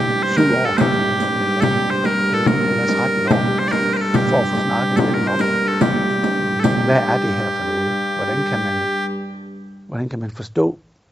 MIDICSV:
0, 0, Header, 1, 5, 480
1, 0, Start_track
1, 0, Key_signature, -2, "minor"
1, 0, Tempo, 279330
1, 1351, Time_signature, 6, 3, 24, 8
1, 9503, Tempo, 276116
1, 18852, End_track
2, 0, Start_track
2, 0, Title_t, "Bagpipes"
2, 0, Program_c, 0, 109
2, 0, Note_on_c, 0, 67, 91
2, 390, Note_off_c, 0, 67, 0
2, 390, Note_on_c, 0, 72, 100
2, 634, Note_off_c, 0, 72, 0
2, 634, Note_on_c, 0, 70, 107
2, 1115, Note_off_c, 0, 70, 0
2, 1115, Note_on_c, 0, 69, 90
2, 1322, Note_off_c, 0, 69, 0
2, 1322, Note_on_c, 0, 72, 91
2, 1388, Note_off_c, 0, 72, 0
2, 1388, Note_on_c, 0, 67, 91
2, 2763, Note_off_c, 0, 67, 0
2, 2763, Note_on_c, 0, 69, 99
2, 2818, Note_off_c, 0, 69, 0
2, 2818, Note_on_c, 0, 67, 99
2, 3270, Note_off_c, 0, 67, 0
2, 3270, Note_on_c, 0, 72, 91
2, 3533, Note_off_c, 0, 72, 0
2, 3533, Note_on_c, 0, 70, 109
2, 4013, Note_off_c, 0, 70, 0
2, 4013, Note_on_c, 0, 69, 89
2, 4242, Note_off_c, 0, 69, 0
2, 4242, Note_on_c, 0, 70, 103
2, 5632, Note_off_c, 0, 70, 0
2, 5632, Note_on_c, 0, 72, 92
2, 5706, Note_off_c, 0, 72, 0
2, 5706, Note_on_c, 0, 67, 92
2, 6166, Note_off_c, 0, 67, 0
2, 6166, Note_on_c, 0, 72, 91
2, 6324, Note_off_c, 0, 72, 0
2, 6324, Note_on_c, 0, 74, 106
2, 6386, Note_off_c, 0, 74, 0
2, 6386, Note_on_c, 0, 70, 106
2, 6758, Note_off_c, 0, 70, 0
2, 6758, Note_on_c, 0, 72, 59
2, 6819, Note_off_c, 0, 72, 0
2, 6819, Note_on_c, 0, 70, 59
2, 6888, Note_off_c, 0, 70, 0
2, 6888, Note_on_c, 0, 69, 75
2, 7146, Note_off_c, 0, 69, 0
2, 7146, Note_on_c, 0, 67, 81
2, 8533, Note_off_c, 0, 67, 0
2, 8533, Note_on_c, 0, 69, 86
2, 8589, Note_off_c, 0, 69, 0
2, 8589, Note_on_c, 0, 67, 86
2, 8829, Note_off_c, 0, 67, 0
2, 8829, Note_on_c, 0, 70, 78
2, 9062, Note_off_c, 0, 70, 0
2, 9062, Note_on_c, 0, 72, 101
2, 9295, Note_off_c, 0, 72, 0
2, 9295, Note_on_c, 0, 70, 103
2, 9753, Note_off_c, 0, 70, 0
2, 9753, Note_on_c, 0, 69, 83
2, 10003, Note_off_c, 0, 69, 0
2, 10003, Note_on_c, 0, 67, 73
2, 11362, Note_off_c, 0, 67, 0
2, 11362, Note_on_c, 0, 69, 76
2, 11434, Note_off_c, 0, 69, 0
2, 11434, Note_on_c, 0, 67, 76
2, 15635, Note_off_c, 0, 67, 0
2, 18852, End_track
3, 0, Start_track
3, 0, Title_t, "Hurdy-gurdy"
3, 0, Program_c, 1, 110
3, 0, Note_on_c, 1, 43, 63
3, 5703, Note_off_c, 1, 43, 0
3, 5703, Note_on_c, 1, 43, 69
3, 11441, Note_off_c, 1, 43, 0
3, 11441, Note_on_c, 1, 43, 71
3, 15686, Note_off_c, 1, 43, 0
3, 18852, End_track
4, 0, Start_track
4, 0, Title_t, "Frame drum"
4, 167, Note_on_c, 9, 64, 24
4, 339, Note_off_c, 9, 64, 0
4, 655, Note_on_c, 9, 64, 66
4, 827, Note_off_c, 9, 64, 0
4, 899, Note_on_c, 9, 64, 28
4, 1071, Note_off_c, 9, 64, 0
4, 1389, Note_on_c, 9, 64, 86
4, 1561, Note_off_c, 9, 64, 0
4, 1635, Note_on_c, 9, 64, 25
4, 1807, Note_off_c, 9, 64, 0
4, 2105, Note_on_c, 9, 64, 59
4, 2276, Note_off_c, 9, 64, 0
4, 2342, Note_on_c, 9, 64, 24
4, 2514, Note_off_c, 9, 64, 0
4, 2799, Note_on_c, 9, 64, 78
4, 2971, Note_off_c, 9, 64, 0
4, 3038, Note_on_c, 9, 64, 26
4, 3210, Note_off_c, 9, 64, 0
4, 3505, Note_on_c, 9, 64, 61
4, 3677, Note_off_c, 9, 64, 0
4, 3751, Note_on_c, 9, 64, 27
4, 3923, Note_off_c, 9, 64, 0
4, 4233, Note_on_c, 9, 64, 89
4, 4405, Note_off_c, 9, 64, 0
4, 4959, Note_on_c, 9, 64, 68
4, 5131, Note_off_c, 9, 64, 0
4, 5465, Note_on_c, 9, 64, 30
4, 5636, Note_off_c, 9, 64, 0
4, 5681, Note_on_c, 9, 64, 89
4, 5853, Note_off_c, 9, 64, 0
4, 5920, Note_on_c, 9, 64, 31
4, 6092, Note_off_c, 9, 64, 0
4, 6401, Note_on_c, 9, 64, 66
4, 6573, Note_off_c, 9, 64, 0
4, 6664, Note_on_c, 9, 64, 29
4, 6836, Note_off_c, 9, 64, 0
4, 7124, Note_on_c, 9, 64, 87
4, 7296, Note_off_c, 9, 64, 0
4, 7379, Note_on_c, 9, 64, 27
4, 7550, Note_off_c, 9, 64, 0
4, 7859, Note_on_c, 9, 64, 65
4, 8031, Note_off_c, 9, 64, 0
4, 8102, Note_on_c, 9, 64, 29
4, 8274, Note_off_c, 9, 64, 0
4, 8567, Note_on_c, 9, 64, 95
4, 8739, Note_off_c, 9, 64, 0
4, 8797, Note_on_c, 9, 64, 28
4, 8968, Note_off_c, 9, 64, 0
4, 9269, Note_on_c, 9, 64, 62
4, 9441, Note_off_c, 9, 64, 0
4, 9520, Note_on_c, 9, 64, 27
4, 9694, Note_off_c, 9, 64, 0
4, 9993, Note_on_c, 9, 64, 84
4, 10167, Note_off_c, 9, 64, 0
4, 10238, Note_on_c, 9, 64, 26
4, 10412, Note_off_c, 9, 64, 0
4, 10482, Note_on_c, 9, 64, 27
4, 10656, Note_off_c, 9, 64, 0
4, 10727, Note_on_c, 9, 64, 66
4, 10900, Note_off_c, 9, 64, 0
4, 10986, Note_on_c, 9, 64, 23
4, 11160, Note_off_c, 9, 64, 0
4, 11231, Note_on_c, 9, 64, 26
4, 11405, Note_off_c, 9, 64, 0
4, 11444, Note_on_c, 9, 64, 88
4, 11618, Note_off_c, 9, 64, 0
4, 18852, End_track
5, 0, Start_track
5, 0, Title_t, "Riq"
5, 164, Note_on_c, 9, 54, 20
5, 336, Note_off_c, 9, 54, 0
5, 648, Note_on_c, 9, 54, 51
5, 820, Note_off_c, 9, 54, 0
5, 1339, Note_on_c, 9, 54, 73
5, 1511, Note_off_c, 9, 54, 0
5, 1594, Note_on_c, 9, 54, 24
5, 1766, Note_off_c, 9, 54, 0
5, 2063, Note_on_c, 9, 54, 52
5, 2235, Note_off_c, 9, 54, 0
5, 2781, Note_on_c, 9, 54, 60
5, 2953, Note_off_c, 9, 54, 0
5, 3036, Note_on_c, 9, 54, 18
5, 3208, Note_off_c, 9, 54, 0
5, 3513, Note_on_c, 9, 54, 47
5, 3685, Note_off_c, 9, 54, 0
5, 4249, Note_on_c, 9, 54, 68
5, 4421, Note_off_c, 9, 54, 0
5, 4484, Note_on_c, 9, 54, 21
5, 4655, Note_off_c, 9, 54, 0
5, 4969, Note_on_c, 9, 54, 47
5, 5141, Note_off_c, 9, 54, 0
5, 5220, Note_on_c, 9, 54, 20
5, 5392, Note_off_c, 9, 54, 0
5, 5682, Note_on_c, 9, 54, 62
5, 5854, Note_off_c, 9, 54, 0
5, 5928, Note_on_c, 9, 54, 20
5, 6100, Note_off_c, 9, 54, 0
5, 6397, Note_on_c, 9, 54, 47
5, 6569, Note_off_c, 9, 54, 0
5, 7112, Note_on_c, 9, 54, 59
5, 7284, Note_off_c, 9, 54, 0
5, 7353, Note_on_c, 9, 54, 18
5, 7525, Note_off_c, 9, 54, 0
5, 7814, Note_on_c, 9, 54, 45
5, 7986, Note_off_c, 9, 54, 0
5, 8537, Note_on_c, 9, 54, 59
5, 8709, Note_off_c, 9, 54, 0
5, 8782, Note_on_c, 9, 54, 20
5, 8954, Note_off_c, 9, 54, 0
5, 9260, Note_on_c, 9, 54, 52
5, 9432, Note_off_c, 9, 54, 0
5, 9989, Note_on_c, 9, 54, 76
5, 10163, Note_off_c, 9, 54, 0
5, 10484, Note_on_c, 9, 54, 23
5, 10658, Note_off_c, 9, 54, 0
5, 10731, Note_on_c, 9, 54, 55
5, 10905, Note_off_c, 9, 54, 0
5, 11431, Note_on_c, 9, 54, 77
5, 11605, Note_off_c, 9, 54, 0
5, 18852, End_track
0, 0, End_of_file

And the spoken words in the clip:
syv år øh, eller, eller, eller 13 år, for at få snakket med dem om, øh, hvad er det her for noget? Hvordan kan man, hvordan kan man forstå